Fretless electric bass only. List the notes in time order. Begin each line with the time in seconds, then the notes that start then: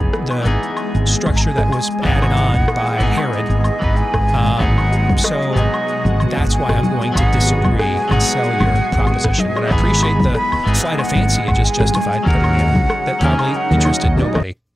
0.45 G#1
0.95 G#1
1.26 G#1
1.58 G#1
2.05 G#1
2.54 F#1
3.00 G#1
3.49 G#1
3.82 G#1
4.14 G#1
4.60 G#1
5.10 F#1
5.56 G#1
6.05 G#1
6.37 G#1
6.69 G#1
7.15 G#1
7.64 F#1
8.11 G#1
8.60 G#1
8.92 G#1
9.24 G#1
9.71 G#1
10.20 F#1
10.66 G#1
11.16 G#1
11.48 G#1
11.80 G#1
12.26 D#2
12.75 C#2
13.22 D#2
13.71 D#2
14.03 D#2
14.35 D#2